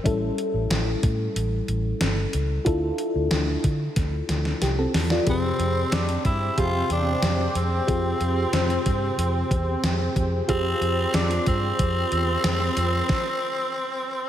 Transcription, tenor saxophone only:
5.30 5.95 C4 medium
5.94 6.25 D4 medium
6.26 6.60 E4 medium
6.59 6.91 F4 loud
6.92 7.52 D4 loud
7.57 10.13 C4 medium
10.50 11.17 C4 loud
11.15 11.47 D4 loud
11.48 14.28 C4 loud

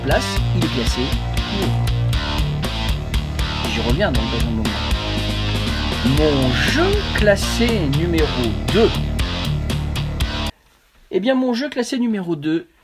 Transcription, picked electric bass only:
0.11 0.35 G2 loud
0.36 0.60 A#1 medium
0.61 0.85 A#1 loud
0.87 1.10 C2 loud
1.12 1.36 A#1 medium
1.38 1.61 A#1 medium
1.62 1.86 A#1 medium
1.87 2.11 A#1 medium
2.13 2.37 D1 medium
2.39 2.62 D1 medium
2.64 2.87 A1 loud
2.88 3.12 D1 medium
3.14 3.37 D1 medium
3.40 3.86 D1 loud
3.90 4.13 D1 medium
4.15 4.39 C2 loud
4.41 4.64 D1 medium
4.66 4.89 D1 loud
4.91 5.62 G#1 loud
5.67 5.90 D1 medium
5.93 6.16 D#1 medium
6.18 6.65 D1 loud
6.68 6.91 G#1 medium
6.93 7.16 D#1 medium
7.18 7.41 D1 medium
7.42 7.66 A#1 medium
7.67 7.91 D1 medium
7.93 8.17 D1 medium
8.19 8.42 F1 loud
8.44 8.68 D1 medium
8.69 8.93 D1 medium
8.93 9.18 D1 medium
9.19 9.43 F1 medium
9.45 9.68 D1 medium
9.71 9.94 D1 medium
9.96 10.19 D1 medium
10.21 10.50 D1 loud

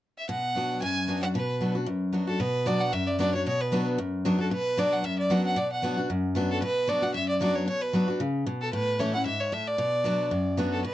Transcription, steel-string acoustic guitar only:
0.29 0.79 B2 medium
0.55 0.80 F#3 medium
0.55 0.81 B3 medium
0.55 0.81 D4 medium
0.55 0.81 F#4 medium
0.82 1.32 F#2 medium
1.08 1.22 F#3 medium
1.08 1.22 B3 medium
1.08 1.22 D4 medium
1.08 1.20 F#4 medium
1.22 1.35 D4 soft
1.22 1.34 F#4 medium
1.35 1.85 B2 medium
1.61 1.75 F#3 medium
1.61 1.75 B3 medium
1.61 1.75 D4 medium
1.61 1.74 F#4 medium
1.75 1.88 D4 soft
1.75 1.87 F#4 medium
1.86 2.37 F#2 medium
2.13 2.27 F#3 medium
2.13 2.27 B3 medium
2.13 2.28 D4 medium
2.13 2.26 F#4 medium
2.27 2.40 D4 soft
2.27 2.39 F#4 medium
2.40 2.90 B2 medium
2.66 2.91 F#3 medium
2.66 2.92 B3 medium
2.66 2.92 D4 medium
2.66 2.93 F#4 loud
2.93 3.43 F#2 medium
3.19 3.33 F#3 medium
3.19 3.33 B3 medium
3.19 3.34 D4 loud
3.19 3.32 F#4 medium
3.34 3.46 D4 soft
3.34 3.45 F#4 medium
3.47 3.97 B2 medium
3.72 3.97 F#3 medium
3.72 3.98 B3 medium
3.72 3.98 D4 medium
3.72 3.98 F#4 loud
3.98 4.49 F#2 medium
4.25 4.39 F#3 medium
4.25 4.39 B3 medium
4.25 4.39 D4 loud
4.25 4.37 F#4 medium
4.38 4.51 D4 soft
4.38 4.50 F#4 medium
4.51 5.02 B2 medium
4.77 5.03 F#3 medium
4.77 5.03 B3 medium
4.77 5.03 D4 loud
4.77 5.04 F#4 loud
5.04 5.54 F#2 loud
5.30 5.55 F#3 medium
5.30 5.56 B3 medium
5.30 5.56 D4 medium
5.30 5.56 F#4 medium
5.56 6.07 B2 medium
5.82 5.96 F#3 medium
5.82 5.97 B3 medium
5.82 5.97 D4 medium
5.82 5.96 F#4 loud
5.97 6.10 D4 medium
5.97 6.09 F#4 medium
6.10 6.60 F#2 medium
6.35 6.61 F#3 medium
6.35 6.61 B3 medium
6.35 6.61 D4 loud
6.35 6.62 F#4 medium
6.62 7.13 B2 medium
6.88 7.02 F#3 medium
6.88 7.02 B3 medium
6.88 7.03 D4 medium
6.88 7.01 F#4 medium
7.02 7.15 D4 soft
7.02 7.14 F#4 medium
7.14 7.65 F#2 medium
7.41 7.66 F#3 medium
7.41 7.67 B3 medium
7.41 7.67 D4 medium
7.41 7.67 F#4 medium
7.68 8.18 B2 medium
7.93 8.07 F#3 medium
7.93 8.08 B3 medium
7.93 8.08 D4 medium
7.93 8.07 F#4 medium
8.08 8.21 D4 medium
8.08 8.20 F#4 medium
8.20 8.45 C#3 medium
8.47 8.72 B2 medium
8.73 9.24 A2 medium
8.99 9.13 E3 medium
8.99 9.14 A3 medium
8.99 9.14 C#4 loud
8.99 9.12 E4 medium
9.14 9.26 C#4 medium
9.14 9.25 E4 medium
9.26 9.51 G#2 medium
9.52 9.77 A2 medium
9.78 10.29 B2 medium
10.04 10.30 F#3 medium
10.04 10.30 B3 medium
10.04 10.31 D4 medium
10.04 10.31 F#4 medium
10.31 10.82 F#2 medium
10.57 10.83 F#3 medium
10.57 10.83 B3 medium
10.57 10.83 D4 medium
10.57 10.84 F#4 medium
10.85 10.93 B2 medium

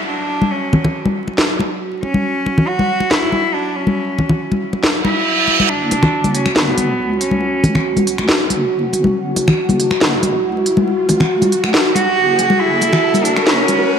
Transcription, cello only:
0.08 0.53 D4 medium
0.52 0.95 C#4 medium
2.03 2.69 C#4 loud
2.68 3.12 F#4 loud
3.11 3.56 E4 loud
3.54 3.77 D4 loud
3.76 4.40 C#4 medium
5.05 5.71 E4 loud
5.70 6.34 D4 loud
6.34 6.55 C#4 medium
6.56 7.17 B3 loud
7.21 8.03 C#4 medium
11.95 12.61 F#4 loud
12.59 13.25 E4 loud
13.24 13.47 D4 loud
13.46 13.99 C#4 loud

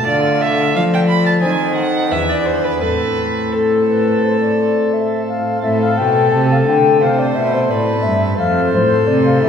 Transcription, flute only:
0.06 0.71 F5 medium
0.74 1.44 D5 medium
0.74 0.79 E5 medium
1.42 2.12 C5 medium
2.11 2.83 B4 medium
2.82 3.22 A4 medium
3.54 3.86 A4 medium
3.89 4.26 B4 medium
4.24 4.41 C5 medium
4.41 4.95 D5 medium
4.93 5.28 E5 medium
5.28 5.62 F5 medium
5.62 5.79 E5 medium
5.81 5.99 F5 medium
5.98 6.34 G5 medium
6.32 6.50 A5 medium
6.52 6.58 F5 medium
6.66 7.01 G5 medium
7.01 7.21 F5 medium
7.19 7.37 D5 medium
7.35 7.55 E5 medium
7.53 7.71 C5 medium
7.70 8.04 D5 medium
8.03 8.38 E5 medium
8.38 8.72 F5 medium
8.73 9.09 C5 medium
9.07 9.25 D5 medium
9.25 9.41 F5 medium
9.42 9.49 E5 medium

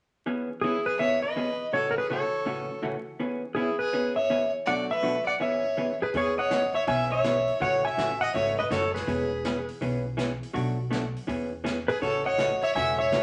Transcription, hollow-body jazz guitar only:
0.26 0.48 E3 soft
0.26 0.48 B3 medium
0.26 0.49 C#4 soft
0.26 0.49 G#4 medium
0.64 0.75 E3 medium
0.64 0.75 B3 medium
0.64 0.75 C#4 medium
0.64 0.75 G#4 medium
0.99 1.21 E3 soft
0.99 1.21 B3 medium
0.99 1.22 C#4 medium
0.99 1.22 G#4 medium
1.36 1.48 E3 medium
1.36 1.48 B3 medium
1.36 1.48 C#4 medium
1.36 1.48 G#4 medium
1.73 1.95 A2 medium
1.73 1.95 C#3 medium
1.73 1.95 E3 medium
1.73 1.95 A3 medium
1.73 1.95 C#4 medium
1.73 1.96 F#4 medium
2.10 2.21 A2 medium
2.10 2.22 C#3 medium
2.10 2.22 E3 medium
2.10 2.22 A3 medium
2.10 2.22 C#4 medium
2.10 2.22 F#4 medium
2.45 2.68 A2 medium
2.45 2.68 C#3 medium
2.45 2.68 E3 medium
2.45 2.69 A3 medium
2.45 2.68 C#4 medium
2.45 2.69 F#4 medium
2.82 2.94 A2 medium
2.82 2.95 C#3 medium
2.82 2.95 E3 medium
2.82 2.95 A3 medium
2.82 2.95 C#4 medium
2.82 2.95 F#4 medium
3.20 3.42 E3 soft
3.20 3.42 B3 medium
3.20 3.42 C#4 medium
3.20 3.42 G#4 medium
3.56 3.68 E3 medium
3.56 3.68 B3 medium
3.56 3.68 C#4 medium
3.56 3.68 G#4 medium
3.93 4.15 E3 medium
3.93 4.16 B3 medium
3.93 4.15 C#4 medium
3.93 4.16 G#4 medium
4.30 4.42 E3 medium
4.30 4.42 B3 medium
4.30 4.42 C#4 medium
4.30 4.42 G#4 medium
4.67 4.89 B2 medium
4.67 4.89 F#3 medium
4.67 4.89 A3 medium
4.67 4.89 D4 medium
4.67 4.90 F#4 medium
5.03 5.15 B2 medium
5.03 5.15 F#3 medium
5.03 5.15 A3 medium
5.03 5.15 D4 medium
5.03 5.15 F#4 medium
5.40 5.62 E3 medium
5.40 5.62 B3 medium
5.40 5.63 C#4 medium
5.40 5.63 G#4 medium
5.77 5.89 E3 medium
5.77 5.89 B3 medium
5.77 5.89 C#4 medium
5.77 5.89 G#4 medium
6.15 6.36 E3 medium
6.15 6.36 B3 medium
6.15 6.36 C#4 medium
6.15 6.37 G#4 medium
6.51 6.62 E3 medium
6.51 6.62 B3 medium
6.51 6.63 C#4 medium
6.51 6.62 G#4 medium
6.87 7.09 E3 medium
6.87 7.10 B3 medium
6.87 7.10 C#4 medium
6.87 7.10 G#4 medium
7.24 7.36 E3 medium
7.24 7.36 B3 medium
7.24 7.36 C#4 medium
7.24 7.36 G#4 medium
7.60 7.83 C#3 medium
7.60 7.83 E3 medium
7.60 7.83 A3 medium
7.60 7.83 C#4 medium
7.60 7.83 F#4 medium
7.98 8.09 C#3 medium
7.98 8.09 E3 medium
7.98 8.09 A3 medium
7.98 8.10 C#4 medium
7.98 8.10 F#4 medium
8.35 8.56 C#3 medium
8.35 8.57 E3 medium
8.35 8.57 A3 medium
8.35 8.57 C#4 medium
8.35 8.57 F#4 medium
8.70 8.82 C#3 medium
8.70 8.82 E3 medium
8.70 8.83 A3 medium
8.70 8.83 C#4 medium
8.70 8.83 F#4 medium
9.07 9.29 E3 medium
9.07 9.29 B3 medium
9.07 9.30 C#4 medium
9.07 9.30 G#4 medium
9.45 9.56 E3 medium
9.45 9.56 B3 medium
9.45 9.56 C#4 medium
9.45 9.57 G#4 medium
9.81 10.03 E3 medium
9.81 10.03 B3 medium
9.81 10.03 C#4 medium
9.81 10.04 G#4 medium
10.17 10.29 E3 medium
10.17 10.29 B3 medium
10.17 10.29 C#4 medium
10.17 10.29 G#4 medium
10.53 10.76 B2 medium
10.53 10.76 F#3 medium
10.53 10.76 A3 medium
10.53 10.77 D4 medium
10.53 10.76 F#4 medium
10.90 11.02 B2 medium
10.90 11.03 F#3 medium
10.90 11.03 A3 medium
10.90 11.03 D4 medium
10.90 11.03 F#4 medium
11.27 11.50 E3 medium
11.27 11.50 B3 medium
11.27 11.50 C#4 medium
11.27 11.50 G#4 medium
11.64 11.76 E3 medium
11.64 11.76 B3 medium
11.64 11.76 C#4 medium
11.64 11.76 G#4 medium
12.02 12.24 C#3 medium
12.02 12.24 E3 medium
12.02 12.24 A3 medium
12.02 12.24 C#4 medium
12.02 12.24 F#4 medium
12.38 12.50 C#3 medium
12.38 12.50 E3 medium
12.38 12.50 A3 medium
12.38 12.50 C#4 medium
12.38 12.50 F#4 medium
12.76 12.98 C#3 medium
12.76 12.98 E3 medium
12.76 12.98 A3 medium
12.76 12.98 C#4 medium
12.76 12.98 F#4 medium
13.12 13.22 C#3 medium
13.12 13.22 E3 medium
13.12 13.22 A3 medium
13.12 13.22 C#4 medium
13.12 13.22 F#4 medium

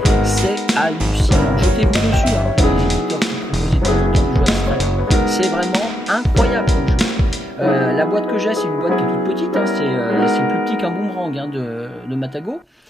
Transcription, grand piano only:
0.00 1.28 G#3 medium
0.00 0.23 B4 medium
0.04 1.28 B3 medium
0.04 1.29 D#4 medium
0.04 1.30 F#4 medium
0.09 1.31 A#4 medium
1.29 2.54 G3 medium
1.29 2.55 B3 medium
1.29 2.56 C#4 medium
1.34 2.56 E4 medium
1.34 2.57 A#4 medium
1.62 1.93 C#5 medium
1.95 2.13 D#5 medium
2.12 2.25 G5 medium
2.23 2.43 E5 medium
2.45 2.75 C#5 medium
2.58 3.80 F#3 medium
2.58 3.82 B3 medium
2.58 3.83 D#4 medium
2.62 3.84 E4 medium
2.62 3.85 G#4 medium
3.81 5.07 F#3 medium
3.81 5.07 B3 medium
3.81 5.08 C#4 medium
3.86 5.09 E4 medium
3.86 5.10 G#4 medium
4.48 4.66 D#5 medium
4.67 4.97 C#5 medium
4.98 5.28 B4 medium
5.07 6.33 G#3 medium
5.07 6.34 B3 medium
5.07 6.34 D#4 medium
5.12 6.35 F#4 medium
5.12 6.36 A#4 medium
6.35 7.60 G3 medium
6.35 7.60 B3 medium
6.35 7.61 C#4 medium
6.39 7.62 E4 medium
6.39 7.63 A#4 medium
7.61 8.86 F#3 medium
7.61 8.87 B3 medium
7.61 7.95 D#4 medium
7.66 7.96 E4 medium
7.66 7.96 G#4 medium
8.15 8.26 D#5 medium
8.28 8.57 B4 medium
8.56 8.75 G#4 medium
8.78 8.89 E4 medium
8.88 9.52 F#3 medium
8.88 9.52 B3 medium
8.88 9.53 C#4 medium
8.88 9.53 E4 medium
8.88 9.54 G#4 medium
9.53 10.16 G3 medium
9.53 10.11 B3 medium
9.53 10.17 C#4 medium
9.53 10.17 E4 medium
9.53 10.17 A#4 medium
10.09 12.62 G#3 medium
10.09 12.62 B3 medium
10.16 12.62 D#4 medium
10.16 12.62 F#4 medium
10.22 12.62 A#4 loud

